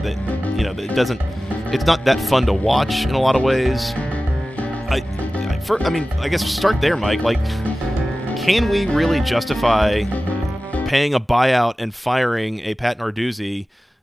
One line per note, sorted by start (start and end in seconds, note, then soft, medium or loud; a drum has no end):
0.00 0.42 C2 loud
0.00 0.13 A2 medium
0.14 0.42 G2 medium
0.27 0.33 C4 medium
0.27 0.33 D#4 medium
0.27 0.34 G4 medium
0.27 bombo rim medium
0.27 cowbell medium
0.27 high conga medium
0.27 short guiro medium
0.42 0.55 G2 loud
0.42 0.59 C4 medium
0.42 0.59 D#4 medium
0.42 0.60 G4 medium
0.42 bombo rim medium
0.42 short guiro medium
0.58 0.71 G2 medium
0.58 bombo low medium
0.58 bombo rim medium
0.58 cowbell medium
0.58 high conga soft
0.58 low conga medium
0.58 long guiro medium
0.74 high conga medium
0.89 1.13 C2 medium
0.89 1.10 C4 medium
0.89 1.11 D#4 medium
0.89 1.11 G4 medium
0.89 bombo rim medium
0.89 cowbell medium
0.89 high conga medium
0.89 short guiro medium
1.05 bombo rim medium
1.05 short guiro medium
1.20 1.66 D#2 loud
1.20 1.34 F#2 medium
1.20 bombo low medium
1.20 bombo rim medium
1.20 cowbell loud
1.20 high conga soft
1.20 long guiro medium
1.36 1.52 G2 medium
1.36 high conga medium
1.50 1.68 A2 medium
1.50 1.56 A#3 medium
1.50 1.56 D#4 medium
1.50 1.56 G4 medium
1.50 bombo rim medium
1.50 cowbell medium
1.50 high conga loud
1.50 short guiro medium
1.66 1.78 A#1 medium
1.66 1.97 A#2 medium
1.66 1.82 A#3 medium
1.66 1.82 D#4 medium
1.66 1.82 G4 medium
1.66 bombo rim medium
1.66 short guiro medium
1.81 1.94 A#1 medium
1.81 bombo low medium
1.81 bombo rim medium
1.81 cowbell medium
1.81 high conga soft
1.81 low conga medium
1.81 long guiro medium
2.11 2.37 D#2 medium
2.11 2.28 A2 medium
2.11 2.33 A#3 medium
2.11 2.33 D#4 medium
2.11 2.33 G4 medium
2.11 bombo rim medium
2.11 cowbell medium
2.11 high conga medium
2.11 low timbale medium
2.11 short guiro medium
2.27 2.45 G2 medium
2.27 bombo rim medium
2.27 short guiro medium
2.43 2.90 D2 loud
2.43 2.60 F#2 medium
2.43 bombo low medium
2.43 bombo rim medium
2.43 cowbell medium
2.43 high conga soft
2.43 long guiro medium
2.58 2.72 A2 medium
2.58 high conga medium
2.73 3.46 A2 medium
2.73 2.79 A3 medium
2.73 2.79 D4 medium
2.73 2.79 F#4 medium
2.73 bombo rim medium
2.73 cowbell medium
2.73 high conga medium
2.73 short guiro medium
2.88 3.01 A1 medium
2.88 3.04 A3 medium
2.88 3.05 D4 medium
2.88 3.05 F#4 medium
2.88 bombo rim medium
2.88 short guiro medium
3.04 3.16 A1 medium
3.04 bombo low medium
3.04 bombo rim medium
3.04 cowbell medium
3.04 high conga soft
3.04 low conga medium
3.04 long guiro medium
3.19 high conga medium
3.33 3.59 D2 medium
3.33 3.55 A3 medium
3.33 3.56 D4 medium
3.33 3.56 F#4 medium
3.33 bombo rim medium
3.33 cowbell medium
3.33 high conga medium
3.33 low timbale medium
3.33 short guiro medium
3.50 bombo rim medium
3.50 short guiro medium
3.64 4.12 G1 loud
3.64 3.97 A#2 loud
3.64 bombo low medium
3.64 bombo rim medium
3.64 cowbell medium
3.64 high conga soft
3.64 long guiro medium
3.96 4.26 D3 loud
3.96 4.02 A#3 medium
3.96 4.02 D4 medium
3.96 4.02 G4 medium
3.96 bombo rim medium
3.96 cowbell medium
3.96 high conga medium
3.96 short guiro medium
4.11 4.24 D2 medium
4.11 4.27 A#3 medium
4.11 4.27 D4 medium
4.11 4.28 G4 medium
4.11 bombo rim medium
4.11 short guiro medium
4.27 4.39 D2 medium
4.27 4.56 C3 loud
4.27 bombo low medium
4.27 bombo rim medium
4.27 cowbell medium
4.27 high conga soft
4.27 low conga medium
4.27 long guiro medium
4.57 4.82 G1 medium
4.57 4.86 A#2 medium
4.57 4.79 A#3 medium
4.57 4.79 D4 medium
4.57 4.79 G4 medium
4.57 bombo rim medium
4.57 cowbell medium
4.57 high conga medium
4.57 short guiro medium
4.73 bombo rim medium
4.73 short guiro medium
4.88 5.35 C2 loud
4.88 4.96 A2 medium
4.88 bombo low medium
4.88 bombo rim medium
4.88 cowbell medium
4.88 high conga soft
4.88 long guiro medium
5.05 5.33 G2 medium
5.18 5.24 C4 medium
5.18 5.24 D#4 medium
5.18 5.25 G4 medium
5.18 bombo rim medium
5.18 cowbell medium
5.18 high conga loud
5.18 short guiro medium
5.33 5.47 G2 medium
5.33 5.50 C4 medium
5.33 5.50 D#4 medium
5.33 5.50 G4 medium
5.33 bombo rim medium
5.33 short guiro medium
5.49 5.62 G2 medium
5.49 bombo low medium
5.49 bombo rim medium
5.49 cowbell medium
5.49 high conga soft
5.49 low conga medium
5.49 long guiro medium
5.79 6.05 C2 medium
5.79 6.01 C4 medium
5.79 6.02 D#4 medium
5.79 6.02 G4 loud
5.79 bombo low medium
5.79 bombo rim medium
5.79 cowbell medium
5.79 high conga medium
5.79 low timbale medium
5.79 short guiro medium
5.95 bombo rim medium
5.95 short guiro medium
6.10 6.57 D#2 loud
6.10 6.19 F#2 medium
6.10 bombo low medium
6.10 bombo rim medium
6.10 cowbell medium
6.10 high conga soft
6.10 long guiro medium
6.28 6.56 G2 medium
6.41 6.47 A#3 medium
6.41 6.47 D#4 medium
6.41 6.48 G4 medium
6.41 bombo rim medium
6.41 cowbell medium
6.41 high conga loud
6.41 short guiro medium
6.57 6.69 A#1 medium
6.57 6.86 A#2 medium
6.57 6.74 A#3 medium
6.57 6.73 D#4 medium
6.57 6.74 G4 medium
6.57 bombo rim medium
6.57 short guiro medium
6.73 6.85 A#1 medium
6.73 bombo low medium
6.73 bombo rim medium
6.73 cowbell medium
6.73 high conga soft
6.73 low conga medium
6.73 long guiro medium
6.88 high conga medium
7.03 7.28 D#2 medium
7.03 7.11 A2 medium
7.03 7.25 A#3 medium
7.03 7.25 D#4 medium
7.03 7.26 G4 medium
7.03 bombo rim medium
7.03 cowbell medium
7.03 high conga medium
7.03 low timbale medium
7.03 short guiro medium
7.19 7.34 A2 medium
7.19 bombo rim medium
7.19 short guiro medium
7.34 7.82 D2 loud
7.34 7.78 A2 loud
7.34 bombo low medium
7.34 bombo rim medium
7.34 cowbell loud
7.34 high conga soft
7.34 long guiro medium
7.65 7.71 A3 medium
7.65 7.71 D4 medium
7.65 7.71 F#4 medium
7.65 bombo rim medium
7.65 cowbell medium
7.65 high conga medium
7.65 short guiro medium
7.80 7.93 A1 medium
7.80 7.95 C3 loud
7.80 7.97 A3 medium
7.80 7.97 D4 medium
7.80 7.98 F#4 medium
7.80 bombo rim medium
7.80 high timbale medium
7.80 short guiro medium
7.96 8.09 A1 loud
7.96 8.25 C3 loud
7.96 bombo low medium
7.96 bombo rim medium
7.96 cowbell medium
7.96 high conga soft
7.96 low conga medium
7.96 high timbale medium
7.96 long guiro medium
8.11 high conga medium
8.11 low timbale medium
8.26 8.52 D2 medium
8.26 8.49 A3 medium
8.26 8.49 D4 medium
8.26 8.49 F#4 medium
8.26 bombo rim medium
8.26 cowbell medium
8.26 high conga medium
8.26 low timbale medium
8.26 short guiro medium
8.42 bombo rim medium
8.42 low timbale medium
8.42 short guiro medium
8.57 9.04 G1 loud
8.57 8.86 A#3 loud
8.57 bombo low medium
8.57 bombo rim medium
8.57 cowbell medium
8.57 high conga soft
8.57 long guiro medium
8.88 8.94 A#3 medium
8.88 9.21 D4 loud
8.88 8.94 D4 medium
8.88 8.94 G4 medium
8.88 bombo rim medium
8.88 high conga loud
8.88 short guiro medium
9.04 9.16 D2 medium
9.04 9.20 A#3 medium
9.04 9.20 D4 medium
9.04 9.20 G4 medium
9.04 bombo rim medium
9.04 short guiro medium
9.19 9.32 D2 medium
9.19 9.50 C4 loud
9.19 bombo low medium
9.19 bombo rim medium
9.19 cowbell medium
9.19 high conga soft
9.19 low conga medium
9.19 long guiro medium
9.35 high conga medium
9.49 9.75 G1 medium
9.49 9.71 A#3 medium
9.49 9.79 A#3 medium
9.49 9.72 D4 medium
9.49 9.72 G4 medium
9.49 bombo rim medium
9.49 high conga medium
9.49 short guiro medium
9.66 bombo rim medium
9.66 short guiro medium
9.81 10.26 C2 loud
9.81 9.88 A3 medium
9.81 bombo low medium
9.81 bombo rim medium
9.81 cowbell loud
9.81 high conga soft
9.81 long guiro medium
9.96 10.26 G3 medium
9.96 high conga medium
10.11 10.17 C4 medium
10.11 10.17 D#4 medium
10.11 10.18 G4 medium
10.11 bombo rim medium
10.11 high conga medium
10.11 short guiro medium
10.26 10.39 G2 medium
10.26 10.44 F#3 loud
10.26 10.43 C4 medium
10.26 10.43 D#4 medium
10.26 10.43 G4 medium
10.26 bombo rim medium
10.26 short guiro medium
10.42 10.55 G2 medium
10.42 10.58 G3 loud
10.42 bombo low medium
10.42 bombo rim medium
10.42 cowbell medium
10.42 high conga soft
10.42 low conga medium
10.42 long guiro medium
10.60 10.73 G3 loud
10.73 10.91 C2 medium
10.73 10.91 D#3 medium
10.73 10.91 C4 medium
10.73 10.91 D#4 medium
10.73 10.91 G4 loud
10.73 bombo low medium
10.73 bombo rim medium
10.73 high conga medium
10.73 short guiro medium
10.88 short guiro medium